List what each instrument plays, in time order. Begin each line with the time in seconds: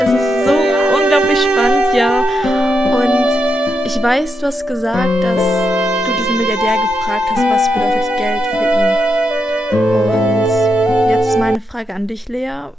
Already playing: nylon-string guitar C4 E4 A4, flute E5
0.06 nylon-string guitar B3, viola G4
0.41 flute D5
0.46 nylon-string guitar D4 G4 B4
1.23 nylon-string guitar D4
1.61 flute F#5
2.01 flute A5
2.43 nylon-string guitar C4, viola D5, flute G5
2.85 nylon-string guitar E4 G4 D5
3.04 flute F#5
3.25 flute E5
3.67 nylon-string guitar E4
4.51 flute D5
4.93 nylon-string guitar F#3, viola C5, flute C5
5.36 nylon-string guitar E4 A4 C5, flute E5
6.18 nylon-string guitar E4
6.57 flute A5
6.96 flute A5
7.36 nylon-string guitar B3, viola B4, flute G5
7.76 nylon-string guitar D4 G4 B4, flute F#5
8.09 flute G5
8.15 flute F#5
8.52 nylon-string guitar D4, flute E5
9.31 flute D5
9.70 nylon-string guitar A2, viola A4, flute C5
10.09 nylon-string guitar C4, flute E5
10.13 nylon-string guitar E4 A4
10.48 flute E5
10.86 nylon-string guitar C4, flute F#5
11.26 flute G5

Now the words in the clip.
Das ist so ja. unglaublich spannend, ja. Und ich weiß, du hast gesagt, dass du diesen Milliardär gefragt hast, was bedeutet Geld für ihn. Mhm. Und jetzt ist meine Frage an dich, Lea.